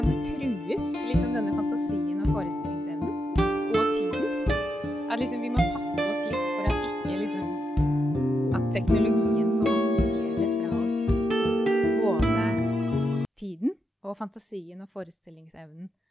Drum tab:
BD |o--o--o--o--|o--o--o--o--|o--o--o--o--|